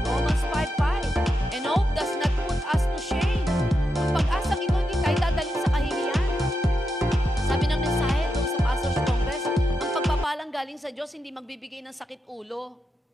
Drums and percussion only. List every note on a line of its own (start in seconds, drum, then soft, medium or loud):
0.05 open hi-hat loud
0.18 closed hi-hat medium
0.29 kick loud
0.29 clap loud
0.29 closed hi-hat medium
0.54 open hi-hat loud
0.67 closed hi-hat medium
0.78 kick loud
0.78 closed hi-hat soft
1.03 open hi-hat loud
1.16 closed hi-hat medium
1.27 kick loud
1.27 clap loud
1.27 closed hi-hat soft
1.52 open hi-hat loud
1.64 closed hi-hat medium
1.76 kick loud
1.76 closed hi-hat medium
2.00 open hi-hat loud
2.13 closed hi-hat medium
2.24 kick loud
2.24 clap loud
2.24 closed hi-hat soft
2.49 open hi-hat loud
2.62 closed hi-hat medium
2.73 kick loud
2.73 closed hi-hat medium
2.98 open hi-hat loud
3.11 closed hi-hat medium
3.22 kick loud
3.22 clap loud
3.22 closed hi-hat medium
3.35 kick medium
3.47 open hi-hat loud
3.60 closed hi-hat medium
3.71 kick loud
3.71 closed hi-hat soft
3.95 open hi-hat loud
4.08 closed hi-hat medium
4.20 kick loud
4.20 clap loud
4.20 closed hi-hat medium
4.44 open hi-hat loud
4.57 closed hi-hat medium
4.69 kick loud
4.69 closed hi-hat medium
4.93 open hi-hat loud
5.06 closed hi-hat medium
5.17 kick loud
5.17 clap loud
5.17 closed hi-hat medium
5.42 open hi-hat loud
5.55 closed hi-hat medium
5.66 kick loud
5.66 closed hi-hat medium
5.91 open hi-hat loud
6.03 closed hi-hat medium
6.15 kick loud
6.15 clap loud
6.15 closed hi-hat medium
6.39 open hi-hat loud
6.52 closed hi-hat medium
6.64 kick loud
6.64 closed hi-hat medium
6.88 open hi-hat loud
7.01 closed hi-hat medium
7.12 kick loud
7.12 clap loud
7.12 closed hi-hat medium
7.25 kick medium
7.37 open hi-hat loud
7.50 closed hi-hat medium
7.61 kick loud
7.61 closed hi-hat medium
7.86 open hi-hat loud
7.99 closed hi-hat medium
8.10 kick loud
8.10 clap loud
8.10 closed hi-hat medium
8.35 open hi-hat loud
8.47 closed hi-hat medium
8.59 kick loud
8.59 closed hi-hat medium
8.83 open hi-hat loud
8.96 closed hi-hat medium
9.07 kick loud
9.07 clap loud
9.07 closed hi-hat medium
9.32 open hi-hat loud
9.45 closed hi-hat medium
9.56 kick loud
9.56 closed hi-hat medium
9.81 open hi-hat loud
9.94 closed hi-hat medium
10.05 kick loud
10.05 clap loud
10.05 closed hi-hat medium